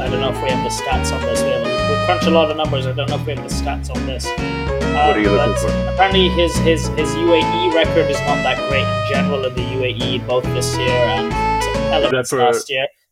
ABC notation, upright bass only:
X:1
M:4/4
L:1/8
Q:"Swing" 1/4=139
K:Alyd
V:1 name="Upright bass" clef=bass
A,,,4 D,,4 | G,,,4 E,,,4 | C,,4 C,,4 | B,,,4 C,,2 B,,,2 |
A,,,4 F,,,4 | G,,,4 A,,,4 | E,,,4 A,,,4 |]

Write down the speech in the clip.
I don't know if we have the stats on this. We have a, we crunch a lot of numbers. I don't know if we have the stats on this. What are you Um, looking for? Apparently, his his his UAE record is not that great in general in the UAE, both this year and elements for- last year.